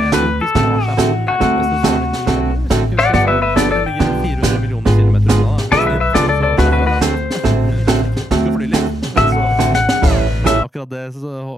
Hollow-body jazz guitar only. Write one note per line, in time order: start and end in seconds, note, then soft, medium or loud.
0.12 0.24 D3 medium
0.12 0.24 A3 medium
0.12 0.25 C4 medium
0.12 0.25 F#4 medium
0.12 0.25 A4 medium
0.55 0.78 D3 medium
0.55 0.78 A3 medium
0.55 0.78 C4 medium
0.55 0.79 F#4 medium
0.55 0.79 A4 medium
0.97 1.10 D3 medium
0.97 1.10 A3 medium
0.97 1.10 C4 medium
0.97 1.11 F#4 medium
0.97 1.11 A4 medium
1.40 1.64 D3 medium
1.40 1.64 A3 medium
1.40 1.64 C4 medium
1.40 1.64 F#4 medium
1.40 1.64 A4 medium
1.83 1.96 D3 medium
1.83 1.97 A3 medium
1.83 1.97 C4 medium
1.83 1.97 F#4 medium
1.83 1.97 A4 medium
2.26 2.50 D3 medium
2.26 2.50 A3 medium
2.26 2.51 C4 medium
2.26 2.51 F#4 medium
2.26 2.51 A4 medium
2.70 2.83 D3 medium
2.70 2.83 A3 medium
2.70 2.83 C4 medium
2.70 2.83 F#4 medium
2.70 2.83 A4 medium
3.13 3.37 D3 medium
3.13 3.37 F3 medium
3.13 3.37 B3 medium
3.13 3.37 D4 medium
3.13 3.37 G4 medium
3.56 3.69 D3 medium
3.56 3.69 F3 medium
3.56 3.69 B3 medium
3.56 3.69 D4 medium
3.56 3.69 G4 medium
3.99 4.23 D3 medium
3.99 4.23 F3 medium
3.99 4.23 B3 medium
3.99 4.23 D4 medium
3.99 4.23 G4 medium
4.42 4.55 D3 medium
4.42 4.55 F3 medium
4.42 4.55 B3 medium
4.42 4.56 D4 medium
4.42 4.56 G4 medium
4.85 5.09 D3 medium
4.85 5.09 G#3 medium
4.85 5.09 B3 medium
4.85 5.09 F4 medium
4.85 5.09 G#4 medium
5.28 5.41 D3 medium
5.28 5.41 G#3 medium
5.28 5.41 B3 medium
5.28 5.41 F4 medium
5.28 5.42 G#4 medium
5.72 5.95 D3 medium
5.72 5.95 G#3 medium
5.72 5.95 B3 medium
5.72 5.95 F4 medium
5.72 5.96 G#4 medium
6.15 6.27 D3 medium
6.15 6.27 G#3 medium
6.15 6.27 B3 medium
6.15 6.28 F4 medium
6.15 6.28 G#4 medium
6.58 6.81 D3 medium
6.58 6.81 A3 medium
6.58 6.81 C4 medium
6.58 6.81 F#4 medium
6.58 6.82 A4 medium
7.01 7.14 D3 medium
7.01 7.14 A3 medium
7.01 7.14 C4 medium
7.01 7.14 F#4 medium
7.01 7.14 A4 medium
7.44 7.67 D3 medium
7.44 7.67 A3 medium
7.44 7.67 C4 medium
7.44 7.68 F#4 medium
7.44 7.68 A4 medium
7.87 8.00 D3 medium
7.87 8.00 A3 medium
7.87 8.00 C4 medium
7.87 8.00 F#4 medium
7.87 8.00 A4 medium
8.31 8.54 D3 medium
8.31 8.54 A3 medium
8.31 8.54 C4 medium
8.31 8.54 F#4 medium
8.31 8.54 A4 medium
8.73 8.86 D3 medium
8.73 8.86 A3 medium
8.73 8.86 C4 medium
8.73 8.86 F#4 medium
8.73 8.86 A4 medium
9.16 9.39 D3 medium
9.16 9.40 A3 medium
9.16 9.40 C4 medium
9.16 9.40 F#4 medium
9.16 9.40 A4 medium
9.59 9.71 D3 medium
9.59 9.72 A3 medium
9.59 9.72 C4 medium
9.59 9.72 F#4 medium
9.59 9.72 A4 medium
10.02 10.25 E3 medium
10.02 10.26 G3 medium
10.02 10.26 C#4 medium
10.02 10.26 E4 medium
10.02 10.26 A4 medium
10.45 10.58 E3 medium
10.45 10.58 G3 medium
10.45 10.58 C#4 medium
10.45 10.58 E4 medium
10.45 10.58 A4 medium